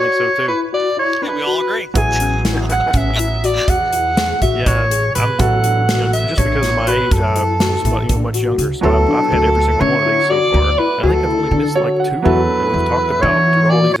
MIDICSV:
0, 0, Header, 1, 6, 480
1, 0, Start_track
1, 0, Tempo, 489796
1, 235, Time_signature, 7, 3, 24, 8
1, 13682, End_track
2, 0, Start_track
2, 0, Title_t, "Soprano saxophone"
2, 0, Program_c, 0, 64
2, 1, Note_on_c, 0, 73, 90
2, 446, Note_off_c, 0, 73, 0
2, 475, Note_on_c, 0, 71, 69
2, 584, Note_off_c, 0, 71, 0
2, 726, Note_on_c, 0, 74, 78
2, 946, Note_off_c, 0, 74, 0
2, 972, Note_on_c, 0, 73, 67
2, 1202, Note_on_c, 0, 71, 73
2, 1217, Note_off_c, 0, 73, 0
2, 1742, Note_off_c, 0, 71, 0
2, 1938, Note_on_c, 0, 80, 78
2, 2354, Note_off_c, 0, 80, 0
2, 2666, Note_on_c, 0, 78, 87
2, 2910, Note_on_c, 0, 76, 81
2, 2924, Note_off_c, 0, 78, 0
2, 3385, Note_on_c, 0, 74, 81
2, 3400, Note_off_c, 0, 76, 0
2, 3620, Note_on_c, 0, 78, 92
2, 3635, Note_off_c, 0, 74, 0
2, 4327, Note_off_c, 0, 78, 0
2, 4333, Note_on_c, 0, 76, 84
2, 4576, Note_on_c, 0, 73, 78
2, 4591, Note_off_c, 0, 76, 0
2, 5042, Note_off_c, 0, 73, 0
2, 5048, Note_on_c, 0, 71, 77
2, 5294, Note_on_c, 0, 78, 89
2, 5309, Note_off_c, 0, 71, 0
2, 6006, Note_off_c, 0, 78, 0
2, 6012, Note_on_c, 0, 76, 82
2, 6252, Note_on_c, 0, 73, 77
2, 6267, Note_off_c, 0, 76, 0
2, 6743, Note_on_c, 0, 71, 83
2, 6757, Note_off_c, 0, 73, 0
2, 6986, Note_on_c, 0, 69, 70
2, 7001, Note_off_c, 0, 71, 0
2, 8180, Note_off_c, 0, 69, 0
2, 8653, Note_on_c, 0, 69, 83
2, 9609, Note_on_c, 0, 73, 91
2, 9624, Note_off_c, 0, 69, 0
2, 10096, Note_on_c, 0, 74, 108
2, 10111, Note_off_c, 0, 73, 0
2, 10569, Note_on_c, 0, 71, 90
2, 10584, Note_off_c, 0, 74, 0
2, 10806, Note_off_c, 0, 71, 0
2, 10812, Note_on_c, 0, 69, 69
2, 11728, Note_off_c, 0, 69, 0
2, 12003, Note_on_c, 0, 71, 79
2, 12952, Note_on_c, 0, 73, 85
2, 12966, Note_off_c, 0, 71, 0
2, 13424, Note_on_c, 0, 74, 92
2, 13439, Note_off_c, 0, 73, 0
2, 13654, Note_off_c, 0, 74, 0
2, 13682, End_track
3, 0, Start_track
3, 0, Title_t, "Grand piano"
3, 0, Program_c, 1, 0
3, 1899, Note_on_c, 1, 54, 57
3, 1910, Note_on_c, 1, 59, 47
3, 1918, Note_on_c, 1, 64, 50
3, 1933, Note_on_c, 1, 68, 62
3, 5240, Note_off_c, 1, 54, 0
3, 5246, Note_off_c, 1, 59, 0
3, 5250, Note_off_c, 1, 64, 0
3, 5257, Note_off_c, 1, 68, 0
3, 5278, Note_on_c, 1, 54, 53
3, 5286, Note_on_c, 1, 59, 44
3, 5298, Note_on_c, 1, 64, 45
3, 5303, Note_on_c, 1, 69, 61
3, 8608, Note_off_c, 1, 54, 0
3, 8612, Note_off_c, 1, 59, 0
3, 8618, Note_off_c, 1, 64, 0
3, 8620, Note_off_c, 1, 69, 0
3, 8634, Note_on_c, 1, 54, 52
3, 8645, Note_on_c, 1, 59, 47
3, 8657, Note_on_c, 1, 64, 56
3, 8666, Note_on_c, 1, 69, 63
3, 11520, Note_on_c, 1, 73, 73
3, 11745, Note_off_c, 1, 73, 0
3, 11757, Note_on_c, 1, 78, 50
3, 11956, Note_off_c, 1, 54, 0
3, 11962, Note_off_c, 1, 59, 0
3, 11968, Note_off_c, 1, 64, 0
3, 11972, Note_off_c, 1, 69, 0
3, 11980, Note_on_c, 1, 54, 54
3, 11984, Note_off_c, 1, 78, 0
3, 11988, Note_on_c, 1, 59, 53
3, 12001, Note_on_c, 1, 64, 55
3, 12010, Note_on_c, 1, 69, 59
3, 13682, Note_off_c, 1, 54, 0
3, 13682, Note_off_c, 1, 59, 0
3, 13682, Note_off_c, 1, 64, 0
3, 13682, Note_off_c, 1, 69, 0
3, 13682, End_track
4, 0, Start_track
4, 0, Title_t, "Tine electric piano"
4, 0, Program_c, 2, 4
4, 0, Note_on_c, 2, 66, 63
4, 287, Note_off_c, 2, 66, 0
4, 471, Note_on_c, 2, 64, 61
4, 621, Note_off_c, 2, 64, 0
4, 711, Note_on_c, 2, 66, 61
4, 861, Note_off_c, 2, 66, 0
4, 950, Note_on_c, 2, 64, 67
4, 1101, Note_off_c, 2, 64, 0
4, 1195, Note_on_c, 2, 62, 76
4, 1344, Note_off_c, 2, 62, 0
4, 1434, Note_on_c, 2, 66, 53
4, 1732, Note_off_c, 2, 66, 0
4, 1917, Note_on_c, 2, 64, 64
4, 2066, Note_off_c, 2, 64, 0
4, 2161, Note_on_c, 2, 61, 59
4, 2309, Note_off_c, 2, 61, 0
4, 2398, Note_on_c, 2, 64, 58
4, 2696, Note_off_c, 2, 64, 0
4, 2880, Note_on_c, 2, 61, 77
4, 3029, Note_off_c, 2, 61, 0
4, 3125, Note_on_c, 2, 64, 63
4, 3273, Note_off_c, 2, 64, 0
4, 3368, Note_on_c, 2, 66, 71
4, 3663, Note_off_c, 2, 66, 0
4, 3849, Note_on_c, 2, 64, 63
4, 3996, Note_off_c, 2, 64, 0
4, 4087, Note_on_c, 2, 68, 70
4, 4236, Note_off_c, 2, 68, 0
4, 4330, Note_on_c, 2, 66, 73
4, 4478, Note_off_c, 2, 66, 0
4, 4569, Note_on_c, 2, 64, 64
4, 4717, Note_off_c, 2, 64, 0
4, 4811, Note_on_c, 2, 68, 61
4, 5107, Note_off_c, 2, 68, 0
4, 5293, Note_on_c, 2, 66, 75
4, 5440, Note_off_c, 2, 66, 0
4, 5535, Note_on_c, 2, 62, 70
4, 5682, Note_off_c, 2, 62, 0
4, 5775, Note_on_c, 2, 66, 60
4, 6070, Note_off_c, 2, 66, 0
4, 6255, Note_on_c, 2, 62, 72
4, 6402, Note_off_c, 2, 62, 0
4, 6492, Note_on_c, 2, 64, 60
4, 6640, Note_off_c, 2, 64, 0
4, 6730, Note_on_c, 2, 66, 68
4, 7027, Note_off_c, 2, 66, 0
4, 7215, Note_on_c, 2, 64, 64
4, 7362, Note_off_c, 2, 64, 0
4, 7451, Note_on_c, 2, 66, 65
4, 7600, Note_off_c, 2, 66, 0
4, 7698, Note_on_c, 2, 64, 72
4, 7845, Note_off_c, 2, 64, 0
4, 7933, Note_on_c, 2, 62, 70
4, 8081, Note_off_c, 2, 62, 0
4, 8177, Note_on_c, 2, 66, 65
4, 8471, Note_off_c, 2, 66, 0
4, 8656, Note_on_c, 2, 66, 74
4, 8803, Note_off_c, 2, 66, 0
4, 8894, Note_on_c, 2, 62, 77
4, 9042, Note_off_c, 2, 62, 0
4, 9137, Note_on_c, 2, 66, 60
4, 9431, Note_off_c, 2, 66, 0
4, 9617, Note_on_c, 2, 61, 69
4, 9763, Note_off_c, 2, 61, 0
4, 9852, Note_on_c, 2, 64, 63
4, 10000, Note_off_c, 2, 64, 0
4, 10089, Note_on_c, 2, 66, 64
4, 10385, Note_off_c, 2, 66, 0
4, 10574, Note_on_c, 2, 64, 80
4, 10720, Note_off_c, 2, 64, 0
4, 10804, Note_on_c, 2, 66, 75
4, 10953, Note_off_c, 2, 66, 0
4, 11046, Note_on_c, 2, 64, 66
4, 11194, Note_off_c, 2, 64, 0
4, 11286, Note_on_c, 2, 62, 73
4, 11434, Note_off_c, 2, 62, 0
4, 11527, Note_on_c, 2, 66, 64
4, 11821, Note_off_c, 2, 66, 0
4, 12001, Note_on_c, 2, 66, 84
4, 12150, Note_off_c, 2, 66, 0
4, 12238, Note_on_c, 2, 62, 69
4, 12387, Note_off_c, 2, 62, 0
4, 12483, Note_on_c, 2, 64, 67
4, 12777, Note_off_c, 2, 64, 0
4, 12963, Note_on_c, 2, 62, 77
4, 13110, Note_off_c, 2, 62, 0
4, 13203, Note_on_c, 2, 64, 66
4, 13349, Note_off_c, 2, 64, 0
4, 13445, Note_on_c, 2, 66, 65
4, 13682, Note_off_c, 2, 66, 0
4, 13682, End_track
5, 0, Start_track
5, 0, Title_t, "Upright bass"
5, 0, Program_c, 3, 32
5, 1914, Note_on_c, 3, 33, 89
5, 2740, Note_off_c, 3, 33, 0
5, 2879, Note_on_c, 3, 33, 83
5, 3498, Note_off_c, 3, 33, 0
5, 3605, Note_on_c, 3, 40, 84
5, 4222, Note_off_c, 3, 40, 0
5, 4331, Note_on_c, 3, 33, 69
5, 4535, Note_off_c, 3, 33, 0
5, 4571, Note_on_c, 3, 33, 82
5, 4981, Note_off_c, 3, 33, 0
5, 5054, Note_on_c, 3, 33, 73
5, 5155, Note_off_c, 3, 33, 0
5, 5287, Note_on_c, 3, 33, 97
5, 6110, Note_off_c, 3, 33, 0
5, 6250, Note_on_c, 3, 33, 77
5, 6867, Note_off_c, 3, 33, 0
5, 6972, Note_on_c, 3, 42, 97
5, 7588, Note_off_c, 3, 42, 0
5, 7692, Note_on_c, 3, 33, 75
5, 7898, Note_off_c, 3, 33, 0
5, 7930, Note_on_c, 3, 33, 71
5, 8342, Note_off_c, 3, 33, 0
5, 8410, Note_on_c, 3, 37, 79
5, 8514, Note_off_c, 3, 37, 0
5, 8657, Note_on_c, 3, 38, 91
5, 8860, Note_off_c, 3, 38, 0
5, 9132, Note_on_c, 3, 38, 79
5, 9542, Note_off_c, 3, 38, 0
5, 9610, Note_on_c, 3, 50, 97
5, 10225, Note_off_c, 3, 50, 0
5, 10328, Note_on_c, 3, 38, 95
5, 10534, Note_off_c, 3, 38, 0
5, 10811, Note_on_c, 3, 38, 77
5, 11219, Note_off_c, 3, 38, 0
5, 11281, Note_on_c, 3, 50, 89
5, 11897, Note_off_c, 3, 50, 0
5, 12009, Note_on_c, 3, 40, 100
5, 12212, Note_off_c, 3, 40, 0
5, 12482, Note_on_c, 3, 40, 75
5, 12891, Note_off_c, 3, 40, 0
5, 12962, Note_on_c, 3, 52, 100
5, 13574, Note_off_c, 3, 52, 0
5, 13682, End_track
6, 0, Start_track
6, 0, Title_t, "Drums"
6, 1914, Note_on_c, 9, 42, 69
6, 1916, Note_on_c, 9, 36, 96
6, 2012, Note_off_c, 9, 42, 0
6, 2014, Note_off_c, 9, 36, 0
6, 2155, Note_on_c, 9, 42, 52
6, 2253, Note_off_c, 9, 42, 0
6, 2400, Note_on_c, 9, 38, 75
6, 2400, Note_on_c, 9, 42, 61
6, 2498, Note_off_c, 9, 38, 0
6, 2498, Note_off_c, 9, 42, 0
6, 2642, Note_on_c, 9, 42, 52
6, 2740, Note_off_c, 9, 42, 0
6, 2876, Note_on_c, 9, 42, 56
6, 2880, Note_on_c, 9, 36, 90
6, 2974, Note_off_c, 9, 42, 0
6, 2978, Note_off_c, 9, 36, 0
6, 3126, Note_on_c, 9, 42, 48
6, 3224, Note_off_c, 9, 42, 0
6, 3369, Note_on_c, 9, 42, 49
6, 3467, Note_off_c, 9, 42, 0
6, 3606, Note_on_c, 9, 36, 80
6, 3606, Note_on_c, 9, 42, 68
6, 3704, Note_off_c, 9, 36, 0
6, 3704, Note_off_c, 9, 42, 0
6, 3847, Note_on_c, 9, 42, 51
6, 3945, Note_off_c, 9, 42, 0
6, 4090, Note_on_c, 9, 38, 84
6, 4090, Note_on_c, 9, 42, 65
6, 4188, Note_off_c, 9, 38, 0
6, 4188, Note_off_c, 9, 42, 0
6, 4329, Note_on_c, 9, 36, 60
6, 4329, Note_on_c, 9, 42, 54
6, 4427, Note_off_c, 9, 36, 0
6, 4427, Note_off_c, 9, 42, 0
6, 4570, Note_on_c, 9, 42, 65
6, 4571, Note_on_c, 9, 36, 84
6, 4668, Note_off_c, 9, 42, 0
6, 4669, Note_off_c, 9, 36, 0
6, 4815, Note_on_c, 9, 42, 59
6, 4913, Note_off_c, 9, 42, 0
6, 5050, Note_on_c, 9, 42, 57
6, 5148, Note_off_c, 9, 42, 0
6, 5286, Note_on_c, 9, 42, 73
6, 5289, Note_on_c, 9, 36, 89
6, 5384, Note_off_c, 9, 42, 0
6, 5387, Note_off_c, 9, 36, 0
6, 5525, Note_on_c, 9, 42, 55
6, 5623, Note_off_c, 9, 42, 0
6, 5770, Note_on_c, 9, 38, 84
6, 5770, Note_on_c, 9, 42, 64
6, 5868, Note_off_c, 9, 38, 0
6, 5868, Note_off_c, 9, 42, 0
6, 6011, Note_on_c, 9, 42, 51
6, 6109, Note_off_c, 9, 42, 0
6, 6251, Note_on_c, 9, 36, 90
6, 6251, Note_on_c, 9, 42, 58
6, 6349, Note_off_c, 9, 36, 0
6, 6349, Note_off_c, 9, 42, 0
6, 6494, Note_on_c, 9, 38, 30
6, 6494, Note_on_c, 9, 42, 48
6, 6592, Note_off_c, 9, 38, 0
6, 6592, Note_off_c, 9, 42, 0
6, 6733, Note_on_c, 9, 42, 48
6, 6831, Note_off_c, 9, 42, 0
6, 6972, Note_on_c, 9, 36, 95
6, 6972, Note_on_c, 9, 42, 65
6, 7070, Note_off_c, 9, 36, 0
6, 7070, Note_off_c, 9, 42, 0
6, 7210, Note_on_c, 9, 42, 51
6, 7308, Note_off_c, 9, 42, 0
6, 7450, Note_on_c, 9, 38, 77
6, 7450, Note_on_c, 9, 42, 57
6, 7548, Note_off_c, 9, 38, 0
6, 7548, Note_off_c, 9, 42, 0
6, 7693, Note_on_c, 9, 36, 53
6, 7694, Note_on_c, 9, 42, 53
6, 7791, Note_off_c, 9, 36, 0
6, 7792, Note_off_c, 9, 42, 0
6, 7931, Note_on_c, 9, 42, 64
6, 7934, Note_on_c, 9, 36, 78
6, 8029, Note_off_c, 9, 42, 0
6, 8032, Note_off_c, 9, 36, 0
6, 8173, Note_on_c, 9, 42, 52
6, 8271, Note_off_c, 9, 42, 0
6, 8415, Note_on_c, 9, 42, 50
6, 8513, Note_off_c, 9, 42, 0
6, 13682, End_track
0, 0, End_of_file